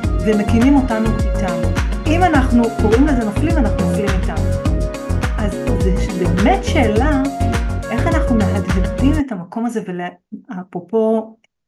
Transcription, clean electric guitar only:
X:1
M:4/4
L:1/16
Q:1/4=104
K:F#
V:1 name="Clean electric guitar"
D z C z A, z2 C z2 A, A, z G, F, z | D z C z B, z2 C z2 B, B, z A, G, z | D z C z B, z2 C z2 B, B, z A, G, z | D z C z A, z2 C z2 A, A, z G, F, z |]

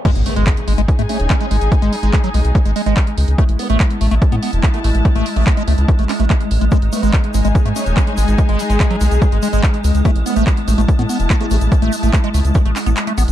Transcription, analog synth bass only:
X:1
M:4/4
L:1/16
Q:1/4=144
K:G#phr
V:1 name="Analog synth bass" clef=bass
z G,,, z G,,, z2 G,,, G,,, z G,, z D,,, z2 G,,, G,,, | z G,,, z G,,, z2 B,,, B,,, z G,,, z G,,, z2 C,, C,, | z A,,, z A,,, z2 A,,, A,,, z A,, z E,,, z2 A,,, A,,, | z A,,, z A,,, z2 C,, C,, z A,,, z A,,, z2 A,,, A,,, |
z G,,, z G,,, z2 G,,, G,,, z G,, z D,,, z2 G,,, G,,, | z G,,, z G,,, z2 B,,, B,,, z G,,, z G,,, z2 C,, C,, | z A,,, z A,,, z2 A,,, A,,, z A,, z E,,, z2 A,,, A,,, | z A,,, z A,,, z2 C,, C,, z A,,, z A,,, z2 A,,, A,,, |]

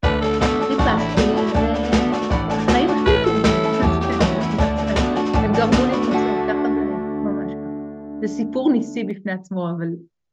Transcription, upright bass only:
X:1
M:4/4
L:1/8
Q:1/4=158
K:D
V:1 name="Upright bass" clef=bass
D,,3 z A,,,3 z | D,,3 z A,,,3 z | A,,,3 z E,,3 z | D,,3 z A,,,3 z |
D,,8- | D,,8 |]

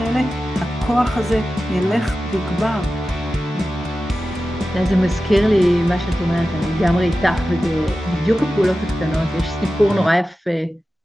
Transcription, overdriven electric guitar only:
X:1
M:4/4
L:1/8
Q:1/4=119
K:Dmix
V:1 name="Overdriven electric guitar"
[D,A,DF] [A,DF] [D,A,DF]2 [D,A,DF] [A,DF] [D,A,DF] [A,DF] | [D,A,DF] [A,DF] [D,A,DF]2 [D,A,DF] [A,DF] [D,A,DF] [A,DF] | [E,,B,,E,G,B,G] [E,G,B,G] [E,G,B,G]2 [E,,B,,E,G,B,G] [E,G,B,G] [E,G,B,G] [E,G,B,G] | [E,,B,,E,G,B,G] [E,G,B,G] [E,G,B,G]2 [E,,B,,E,G,B,G] [E,G,B,G] [E,G,B,G] [D,A,DF] |
[D,A,DF] [A,DF] [D,A,DF]2 [D,A,DF] [A,DF] [D,A,DF] [A,DF] |]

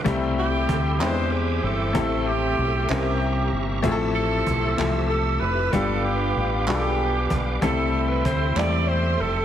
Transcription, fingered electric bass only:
X:1
M:6/8
L:1/8
Q:3/8=63
K:C
V:1 name="Fingered electric bass" clef=bass
C,,2 D,, E,,2 G,,, | A,,,2 B,,, C,,2 G,,, | A,,,2 B,,, C,,2 F,,, | G,,,2 A,,, B,,,2 B,,, |
C,,2 D,, E,,2 F,,, |]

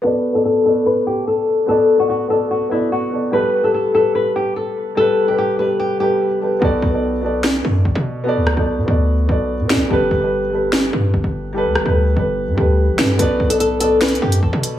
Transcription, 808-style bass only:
X:1
M:4/4
L:1/16
Q:1/4=146
K:Bm
V:1 name="808-style bass" clef=bass
z16 | z16 | z16 | z16 |
B,,,2 B,,,8 F,,2 A,,, B,,3- | B,, D,,2 B,,,2 B,, D,,4 B,,,3 B,,3/2 B,,,3/2 | G,,,2 G,,,8 G,,2 G,,, G,,,3- | G,,, D,, G,,, D,,3 G,,,3 G,, D,,3 A,,, G,,2 |
B,,,2 B,,,8 F,,2 A,,, B,,3 |]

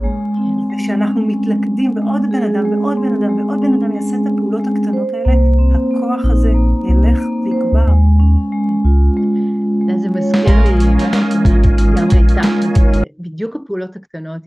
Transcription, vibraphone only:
X:1
M:4/4
L:1/8
Q:"Swing 16ths" 1/4=92
K:Abmix
V:1 name="Vibraphone"
A, C A, D A,2 A, A | A, C A, D A,2 A, c | B, C B, E B,2 B, c | A, D A, F A,2 A, d |
A, D A, F A,2 A, d |]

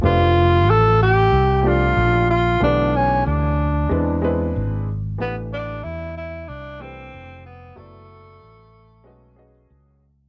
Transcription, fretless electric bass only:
X:1
M:4/4
L:1/8
Q:"Swing 16ths" 1/4=93
K:Flyd
V:1 name="Fretless electric bass" clef=bass
F,,,2 A,,,2 C,,2 ^A,,,2 | B,,,2 D,,2 E,,2 ^G,,,2 | A,,,2 E,,2 C,,2 F,,,2 | ^F,,,2 A,,,2 B,,,2 ^C,,2 |]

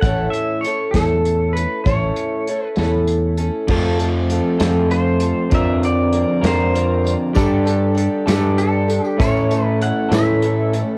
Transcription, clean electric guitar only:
X:1
M:6/8
L:1/8
Q:3/8=65
K:Amix
V:1 name="Clean electric guitar"
z6 | z6 | [=F,A,=C=FA]3 [F,A,CFA]3 | [D,=F,=C=F_B]3 [D,F,CFB]3 |
[G,DGA]3 [G,DGA]3 | [A,,A,CEA]3 [A,,A,CEA]3 |]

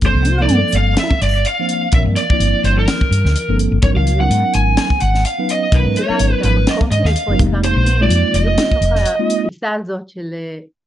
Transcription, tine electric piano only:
X:1
M:4/4
L:1/16
Q:"Swing 16ths" 1/4=126
K:Gphr
V:1 name="Tine electric piano"
[F,B,CD=A]2 z [F,B,CDA]6 z4 [F,B,CDc]2 z | [F,B,CDB]2 z [F,B,CD=E]6 z4 [F,B,CD=A]2 z | [_G,_C_DEB]2 z [G,CDEB]6 z4 [G,CDE_c]2 z | [_G,_C_DEB]2 z [G,CDEB]6 z4 [G,CDEB] [A,B,=CE=G]2- |
[A,B,CEG]2 z [A,B,CEF]6 z4 [A,B,CEF]2 z |]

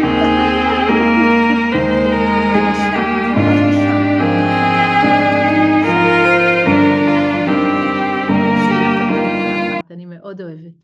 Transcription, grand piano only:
X:1
M:4/4
L:1/8
Q:1/4=73
K:Eb
V:1 name="Grand piano" clef=bass
[E,,E,]2 [A,EA]2 [E,,E,]2 [A,EA]2 | [A,,,A,,]2 [F,FB]2 [A,,,A,,]2 [F,FB]2 | [G,,,G,,]2 [G,EB]2 [G,,,G,,]2 [G,EB]2 |]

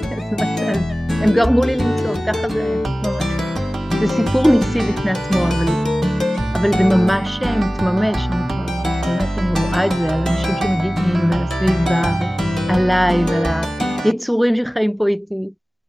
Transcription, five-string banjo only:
X:1
M:4/4
L:1/8
Q:1/4=170
K:Clyd
V:1 name="Five-string banjo"
z8 | z8 | G,2 C E C G, G G, | G, D G, G G, D G D |
A,2 D D D D D D | G, B, D G D B, G D | G,2 E G, C E G E | C G, C E G E C E |
G, E G E G, C G, C | B, G, B, D G D B, D |]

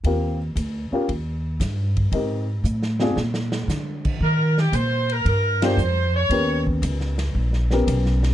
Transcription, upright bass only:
X:1
M:4/4
L:1/8
Q:"Swing" 1/4=115
K:Eb
V:1 name="Upright bass" clef=bass
E,,2 D,, z E,,2 G,,2 | A,,2 =A,,2 B,,2 D,2 | E,2 B,,2 G,,2 F,,2 | E,,2 _D,,2 B,,,2 _C,,2 |]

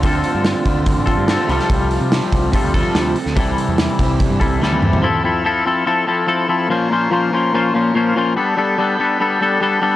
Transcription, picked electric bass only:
X:1
M:4/4
L:1/16
Q:1/4=144
K:F
V:1 name="Picked electric bass" clef=bass
D,,2 z G,,2 z D,,3 A,,,2 G,,2 z C,, z | C,,3 C,2 z C,,2 z D,,2 z D,,2 z D,, | C,,2 z E,,2 z C,,3 G,, C,,2 D,,2 E,,2 | z16 |
z16 | z16 |]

